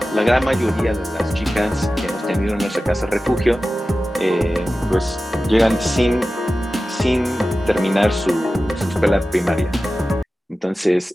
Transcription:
Already playing: woodwind section C3 D#3 F3 G#3 D#4
0.01 cross-stick, open hi-hat, high conga, shaker
0.16 synth stab F4 G#4 D#5
0.27 log drum bass D#2, kick, high conga, shaker
0.41 cross-stick, high conga, shaker
0.53 log drum bass F2, open hi-hat, low conga, shaker
0.68 log drum bass D#2, shaker
0.78 log drum bass D#2, woodwind section C#3 A#3, synth stab D#4 G#4 C#5, kick, shaker
0.94 shaker
1.05 open hi-hat, shaker
1.19 log drum bass D#2, synth stab D#4 G#4 C#5, cross-stick, shaker
1.31 kick, low conga, shaker
1.45 log drum bass A#1, snare, high conga, shaker
1.56 synth stab D#4 G#4 C#5, cross-stick, open hi-hat, high conga, low conga, shaker
1.71 log drum bass C#2, shaker
1.82 synth stab D#4 G#4 C#5, kick, low conga, shaker
1.97 snare, shaker
2.09 cross-stick, open hi-hat, high conga, shaker
2.23 synth stab D#4 G#4 C#5, shaker
2.34 kick, high conga, shaker
2.48 high conga, shaker
2.59 snare, open hi-hat, low conga, shaker
2.75 cross-stick, shaker
2.86 log drum bass G#1, woodwind section C3 G3 G#3 D#4, synth stab G4 G#4 C5, kick, shaker
3.01 shaker
3.11 open hi-hat, shaker
3.26 log drum bass G#1, synth stab G4 G#4 C5, cross-stick, shaker
3.37 kick, low conga, shaker
3.52 high conga, shaker
3.62 synth stab G4 G#4 C5, cross-stick, open hi-hat, high conga, low conga, shaker
3.78 shaker
3.89 synth stab G4 G#4 C5, kick, low conga, shaker
4.04 shaker
4.15 cross-stick, open hi-hat, high conga, shaker
4.30 synth stab G4 G#4 C5
4.41 log drum bass G1, kick, high conga, shaker
4.55 cross-stick, high conga, shaker
4.66 log drum bass A#1, open hi-hat, low conga, shaker
4.82 log drum bass G#1, shaker
4.92 log drum bass C#2, woodwind section C#3 F3 A#3, synth stab F4 A#4 D#5, kick, shaker
5.08 shaker
5.18 open hi-hat, shaker
5.33 log drum bass C#2, synth stab F4 A#4 D#5, cross-stick, shaker
5.44 kick, low conga, shaker
5.59 log drum bass A#1, snare, high conga, shaker
5.69 synth stab F4 A#4 D#5, cross-stick, open hi-hat, high conga, low conga, shaker
5.85 log drum bass C#2, shaker
5.96 synth stab F4 A#4 D#5, kick, low conga, shaker
6.11 shaker
6.22 cross-stick, open hi-hat, high conga, shaker
6.37 synth stab F4 A#4 D#5
6.48 kick, high conga, shaker
6.62 high conga, shaker
6.73 snare, open hi-hat, low conga, shaker
6.89 shaker
6.99 log drum bass F2, woodwind section C3 D#3, synth stab F4 G#4 D#5, kick, shaker
7.15 shaker
7.25 open hi-hat, shaker
7.40 log drum bass F2, synth stab F4 G#4 D#5, cross-stick, shaker
7.51 kick, low conga, shaker
7.65 high conga, shaker
7.76 synth stab F4 G#4 D#5, cross-stick, open hi-hat, high conga, low conga, shaker
7.92 shaker
8.03 synth stab F4 G#4 D#5, kick, low conga, shaker
8.18 shaker
8.29 cross-stick, open hi-hat, high conga, shaker
8.44 synth stab F4 G#4 D#5
8.55 log drum bass D#2, kick, high conga, shaker
8.69 cross-stick, high conga, shaker
8.80 log drum bass F2, open hi-hat, low conga, shaker
8.96 log drum bass D#2, shaker
9.06 log drum bass D#2, woodwind section C#3 D#3 A#3, synth stab D#4 G#4 C#5, kick, shaker
9.22 shaker
9.32 open hi-hat, shaker
9.47 log drum bass D#2, synth stab D#4 G#4 C#5, cross-stick, shaker
9.58 kick, low conga, shaker
9.72 log drum bass A#1, snare, high conga, shaker
9.83 synth stab D#4 G#4 C#5, cross-stick, open hi-hat, high conga, low conga, shaker
9.99 log drum bass C#2, shaker
10.10 synth stab D#4 G#4 C#5, kick, low conga, shaker

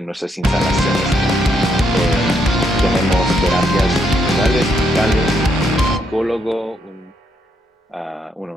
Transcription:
0.45 picked electric bass C1, overdriven electric guitar C2 G2 C3, lead electric guitar A#4 A#5, kick, crash
0.61 picked electric bass C1, overdriven electric guitar C2 G2 C3, snare
0.70 kick
0.78 picked electric bass C1, overdriven electric guitar C2 G2 C3, lead electric guitar C5 C6, kick, crash
0.95 overdriven electric guitar C2 G2 C3, snare
1.06 lead electric guitar F5
1.11 picked electric bass C1, overdriven electric guitar C2 G2 C3, lead electric guitar G4, kick, crash
1.15 lead electric guitar G5
1.29 overdriven electric guitar C2 G2 C3, snare
1.45 picked electric bass C#1, overdriven electric guitar C2 G2 C3, lead electric guitar G4, kick, crash
1.50 lead electric guitar G5
1.60 picked electric bass D1, overdriven electric guitar A#2 F3 A#3, snare
1.77 picked electric bass D1, overdriven electric guitar A#2 F3 A#3, kick, crash
1.82 lead electric guitar F4 F5
1.94 picked electric bass D1, overdriven electric guitar A#2 F3 A#3, snare
1.99 lead electric guitar F4 F5
2.04 kick
2.12 picked electric bass D1, overdriven electric guitar A#2 F3 A#3, lead electric guitar D4, kick, crash
2.17 lead electric guitar D5
2.28 picked electric bass D1, overdriven electric guitar A#2 F3 A#3, snare
2.46 picked electric bass D1, overdriven electric guitar A#2 F3 A#3, lead electric guitar F4 F5, kick, crash
2.62 picked electric bass G1, overdriven electric guitar A#2 F3 A#3, snare
2.79 picked electric bass D1, overdriven electric guitar A#2 F3 A#3, kick, crash
2.95 picked electric bass F1, overdriven electric guitar F2 C3 F3, snare
3.11 picked electric bass F1, overdriven electric guitar F2 C3 F3, lead electric guitar A#4 A#5, kick, crash
3.28 picked electric bass F1, overdriven electric guitar F2 C3 F3, snare
3.38 kick
3.44 picked electric bass F1, overdriven electric guitar F2 C3 F3, lead electric guitar C5, kick, crash
3.50 lead electric guitar C6
3.61 overdriven electric guitar F2 C3 F3, snare
3.78 picked electric bass F1, overdriven electric guitar F2 C3 F3, lead electric guitar G4, kick, crash
3.83 lead electric guitar G5
3.91 overdriven electric guitar F2 C3 F3, lead electric guitar G#4 G#5
3.96 snare
4.03 lead electric guitar F4 F5
4.10 picked electric bass F1, overdriven electric guitar F2 C3 F3, lead electric guitar F4, kick, crash
4.16 lead electric guitar F5
4.27 picked electric bass D1, overdriven electric guitar F2 C3 F3, lead electric guitar G4 G5, snare
4.44 picked electric bass D#1, overdriven electric guitar D#2 A#2 D#3, kick, crash
4.62 picked electric bass D#1, overdriven electric guitar D#2 A#2 D#3, snare
4.71 kick
4.78 picked electric bass D#1, overdriven electric guitar D#2 A#2 D#3, kick, crash
4.96 picked electric bass D#1, overdriven electric guitar D#2 A#2 D#3, snare
5.12 picked electric bass D#1, overdriven electric guitar D#2 A#2 D#3, kick, crash
5.28 picked electric bass G#1, overdriven electric guitar D#2 A#2 D#3, snare
5.45 picked electric bass D#1, overdriven electric guitar D#2 A#2 D#3, kick, crash
5.62 picked electric bass B1, overdriven electric guitar D#2 A#2 D#3, snare
5.78 picked electric bass C1, overdriven electric guitar C2 G2 C3, lead electric guitar C6, kick, crash

